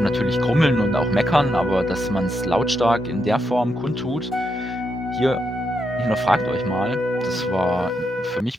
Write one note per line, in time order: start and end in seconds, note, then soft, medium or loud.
0.00 7.06 B1 medium
0.00 7.05 B2 medium
0.00 3.01 B4 medium
4.32 5.85 F#5 medium
5.84 6.36 D#5 medium
6.35 7.77 B4 medium
7.07 8.40 B1 medium
7.07 8.40 B2 medium
7.77 8.40 B4 medium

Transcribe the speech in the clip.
natürlich Grummeln und auch Meckern, aber dass man es lautstark in der Form kundtut, hier hinterfragt euch mal. Das war für mich